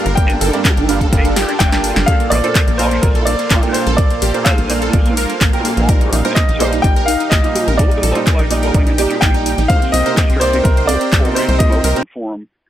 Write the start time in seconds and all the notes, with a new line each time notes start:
Already playing: G2 G3 A#3 D4 F4 G4 A4 A#4 F5 A5
0.06 G1 A#4, closed hi-hat
0.15 G2 A#3 D4 G4 F5 G5, kick, closed hi-hat
0.30 D4, closed hi-hat
0.41 G1 A4, open hi-hat
0.53 G2 A#3 D4 G4 D5, closed hi-hat
0.65 A#4, kick, clap, closed hi-hat
0.77 G1 D4, closed hi-hat
0.89 G2 A#3 D4 G4 F5, open hi-hat
1.01 A4, kick, closed hi-hat
1.12 G1 G2 A#3 D4 G4 F5, kick, closed hi-hat
1.25 D4, closed hi-hat
1.36 G4, snare, open hi-hat
1.48 D4, closed hi-hat
1.59 G1 G5, kick, snare, clap, closed hi-hat
1.72 G2 A#3 D4 G4 A5, snare, closed hi-hat
1.84 D4, open hi-hat
1.96 G1 D4, snare, closed hi-hat
2.06 A#2 A#3 A4 C5 D5 F5, kick, closed hi-hat
2.20 A#3, closed hi-hat
2.30 A#1 A#3 D5, open hi-hat
2.44 A#2 A#3 A4 C5, closed hi-hat
2.55 A#3, kick, clap, closed hi-hat
2.68 A#1 A#3, closed hi-hat
2.78 A#2 A#3 A4 A#4 C5 D5, open hi-hat
2.91 A#3, closed hi-hat
3.01 A#1 A#2 A#3 A4 A#4 D5, kick, closed hi-hat
3.15 A4, closed hi-hat
3.25 A#3 D5, open hi-hat
3.39 A#3, closed hi-hat
3.50 A#1 F4, kick, clap, closed hi-hat
3.63 A#2 A#3 A4 G5, closed hi-hat
3.73 A#3 C5, open hi-hat
3.87 A#1 A4, closed hi-hat
3.97 A#2 A#3 A4 D5, kick, closed hi-hat
4.10 A#3, closed hi-hat
4.22 A#1 G4, open hi-hat
4.34 A#2 A#3 A4 C5, closed hi-hat
4.44 A4 F5, kick, clap, closed hi-hat
4.58 A#1 A#3, closed hi-hat
4.70 A#2 A#3 A4 D5, open hi-hat
4.82 A4, closed hi-hat
4.93 A#1 A#2 A#3 A4 D5, kick, closed hi-hat
5.06 A#3, closed hi-hat
5.17 A#4, open hi-hat
5.30 A#3, closed hi-hat
5.41 A#1 A#3, kick, clap, closed hi-hat
5.53 A#2 A#3 A4 A#4 G5, closed hi-hat
5.65 A#3, open hi-hat
5.77 A#1 A#3, closed hi-hat
5.89 A#2 G3 D#4 G4 A#4 D5, kick, closed hi-hat
6.01 D#4, closed hi-hat
6.13 A#1 D#4, open hi-hat
6.25 A#2 G3 D#4 A#4 C5, closed hi-hat
6.35 D#4 D#5, kick, clap, closed hi-hat
6.49 A#1 D#4, closed hi-hat
6.60 A#2 G3 D#4 C5 D5, open hi-hat
6.73 D#4, closed hi-hat
6.82 A#1 A#2 G3 D#4 D5 G5, kick, closed hi-hat
6.96 A#4, closed hi-hat
7.06 D#4 F5, open hi-hat
7.20 D#4, closed hi-hat
7.30 A#1 G4 D#5, kick, clap, closed hi-hat
7.44 A#2 G3 D#4 F5, closed hi-hat
7.56 D#4, open hi-hat
7.68 A#1 A#4, closed hi-hat
7.78 A#2 G3 D#4 D5 G5, kick, closed hi-hat
7.91 D#4, closed hi-hat
8.03 A#1 A4, open hi-hat
8.15 A#2 G3 D#4 C5, closed hi-hat
8.27 A#4, kick, clap, closed hi-hat
8.39 A#1 D#4, closed hi-hat
8.51 A#2 G3 D#4 D5, open hi-hat
8.63 A#4, closed hi-hat
8.74 A#1 A#2 G3 D#4 D5, kick, closed hi-hat
8.87 D#4, closed hi-hat
8.98 A#2 G3 D#4 G4 D5, open hi-hat
9.10 D#4, closed hi-hat
9.21 A#1 G5, kick, clap, closed hi-hat
9.34 A#2 G3 D#4 D5, closed hi-hat
9.46 D#4, open hi-hat
9.58 A#1 D#4, closed hi-hat
9.68 C3 A#3 C4 D#4 A#4 C5 F5, kick, closed hi-hat
9.82 C4, closed hi-hat
9.92 C2 C4 D#5, open hi-hat
10.06 C3 A#3 D#4 A#4 C5, closed hi-hat
10.17 C4, kick, clap, closed hi-hat
10.29 C2 C4, closed hi-hat
10.40 C3 A#3 D#4 C5 D5, open hi-hat
10.53 C4, closed hi-hat
10.63 C2 C3 A#3 C4 D#4 A#4 C5, kick, closed hi-hat
10.77 C5, closed hi-hat
10.87 C4 D5, open hi-hat
11.01 C4, closed hi-hat
11.13 C2 A4, kick, clap, closed hi-hat
11.25 C3 A#3 C4 D#4 D#5, closed hi-hat
11.35 C4 C5, open hi-hat
11.49 C2 C5, closed hi-hat
11.59 C3 A#3 C4 D#4 C5 D#5, kick, closed hi-hat
11.72 C4, closed hi-hat
11.84 C2 A#4, open hi-hat
11.96 C3 A#3 C4 D#4 A#4, closed hi-hat